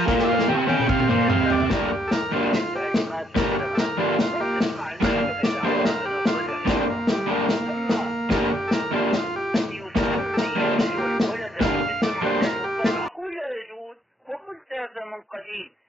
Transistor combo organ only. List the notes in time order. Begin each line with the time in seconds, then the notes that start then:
0.24 E5
0.29 F5
0.69 G5
0.89 F5
1.09 C5
1.30 F5
1.52 D5
1.72 A#4
1.88 F#4 G4
2.08 A4
2.12 A#4
2.33 F4
2.54 F4
2.76 G4
3.38 A#4
3.54 F#4
3.59 G4
3.75 A4
3.80 A#4
4.00 F4
4.22 F4
4.40 A#3 G4
5.02 F5
5.44 D5
5.65 C5
5.85 A#4
6.06 G4
6.27 F4
6.48 D4
6.69 C4
6.90 A#3
7.12 G3
7.32 A#3
8.32 A#4
8.49 F#4
8.54 G4
8.68 A4
8.73 A#4
8.95 F4
9.16 F4
9.36 G4
9.98 A#4
10.13 F#4
10.18 G4
10.34 A4
10.38 A#4
10.60 F4
10.80 F4
10.97 A#3 G4
11.62 F5
12.03 D5
12.24 C5
12.46 A#4
12.64 G4
12.85 F4